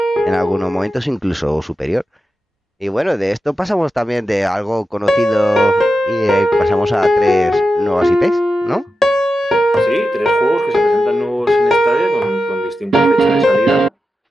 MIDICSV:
0, 0, Header, 1, 4, 480
1, 0, Start_track
1, 0, Key_signature, -5, "minor"
1, 0, Tempo, 490998
1, 1124, Time_signature, 4, 2, 24, 8
1, 13576, End_track
2, 0, Start_track
2, 0, Title_t, "Grand piano"
2, 0, Program_c, 0, 0
2, 0, Note_on_c, 0, 70, 89
2, 158, Note_on_c, 0, 68, 59
2, 177, Note_off_c, 0, 70, 0
2, 843, Note_off_c, 0, 68, 0
2, 4966, Note_on_c, 0, 73, 94
2, 5437, Note_on_c, 0, 70, 92
2, 5465, Note_off_c, 0, 73, 0
2, 5674, Note_on_c, 0, 72, 90
2, 5694, Note_off_c, 0, 70, 0
2, 6149, Note_on_c, 0, 70, 74
2, 6180, Note_off_c, 0, 72, 0
2, 6376, Note_on_c, 0, 68, 81
2, 6410, Note_off_c, 0, 70, 0
2, 6855, Note_off_c, 0, 68, 0
2, 6869, Note_on_c, 0, 68, 90
2, 7105, Note_on_c, 0, 66, 75
2, 7130, Note_off_c, 0, 68, 0
2, 7343, Note_off_c, 0, 66, 0
2, 7356, Note_on_c, 0, 68, 77
2, 7836, Note_on_c, 0, 65, 72
2, 7861, Note_off_c, 0, 68, 0
2, 8527, Note_off_c, 0, 65, 0
2, 8816, Note_on_c, 0, 73, 106
2, 9300, Note_on_c, 0, 70, 85
2, 9310, Note_off_c, 0, 73, 0
2, 9545, Note_off_c, 0, 70, 0
2, 9549, Note_on_c, 0, 72, 85
2, 10027, Note_on_c, 0, 70, 86
2, 10036, Note_off_c, 0, 72, 0
2, 10504, Note_on_c, 0, 68, 92
2, 10514, Note_off_c, 0, 70, 0
2, 10945, Note_off_c, 0, 68, 0
2, 11215, Note_on_c, 0, 68, 94
2, 11436, Note_off_c, 0, 68, 0
2, 11447, Note_on_c, 0, 70, 99
2, 12367, Note_off_c, 0, 70, 0
2, 12659, Note_on_c, 0, 70, 87
2, 13133, Note_on_c, 0, 72, 93
2, 13145, Note_off_c, 0, 70, 0
2, 13576, Note_off_c, 0, 72, 0
2, 13576, End_track
3, 0, Start_track
3, 0, Title_t, "Clean electric guitar"
3, 0, Program_c, 1, 27
3, 12641, Note_on_c, 1, 61, 89
3, 12641, Note_on_c, 1, 68, 93
3, 12644, Note_on_c, 1, 70, 90
3, 12649, Note_on_c, 1, 77, 90
3, 12756, Note_off_c, 1, 77, 0
3, 12762, Note_off_c, 1, 70, 0
3, 12765, Note_off_c, 1, 68, 0
3, 12804, Note_off_c, 1, 61, 0
3, 12888, Note_on_c, 1, 61, 71
3, 12893, Note_on_c, 1, 68, 77
3, 12899, Note_on_c, 1, 70, 66
3, 12902, Note_on_c, 1, 77, 65
3, 12988, Note_off_c, 1, 77, 0
3, 12989, Note_off_c, 1, 70, 0
3, 12993, Note_off_c, 1, 68, 0
3, 12996, Note_off_c, 1, 61, 0
3, 12999, Note_on_c, 1, 77, 62
3, 13000, Note_on_c, 1, 70, 58
3, 13005, Note_on_c, 1, 68, 56
3, 13008, Note_on_c, 1, 61, 52
3, 13116, Note_off_c, 1, 61, 0
3, 13121, Note_off_c, 1, 70, 0
3, 13122, Note_off_c, 1, 68, 0
3, 13125, Note_off_c, 1, 77, 0
3, 13363, Note_on_c, 1, 61, 93
3, 13371, Note_on_c, 1, 68, 98
3, 13373, Note_on_c, 1, 70, 86
3, 13373, Note_on_c, 1, 77, 93
3, 13466, Note_off_c, 1, 77, 0
3, 13475, Note_off_c, 1, 70, 0
3, 13477, Note_off_c, 1, 68, 0
3, 13478, Note_off_c, 1, 61, 0
3, 13478, Note_on_c, 1, 77, 65
3, 13487, Note_on_c, 1, 70, 71
3, 13489, Note_on_c, 1, 68, 60
3, 13490, Note_on_c, 1, 61, 57
3, 13576, Note_off_c, 1, 61, 0
3, 13576, Note_off_c, 1, 68, 0
3, 13576, Note_off_c, 1, 70, 0
3, 13576, Note_off_c, 1, 77, 0
3, 13576, End_track
4, 0, Start_track
4, 0, Title_t, "Muted clean electric guitar strokes"
4, 12768, Note_on_c, 9, 29, 52
4, 12865, Note_off_c, 9, 29, 0
4, 13128, Note_on_c, 9, 29, 42
4, 13226, Note_off_c, 9, 29, 0
4, 13244, Note_on_c, 9, 29, 51
4, 13342, Note_off_c, 9, 29, 0
4, 13576, End_track
0, 0, End_of_file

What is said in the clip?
En algunos momentos incluso superior. Y bueno, de esto pasamos también de algo conocido y eh, pasamos a tres nuevas IPs, ¿no? Sí, tres juegos que se presentan nuevos en Stadia con, con distinta fecha de salida.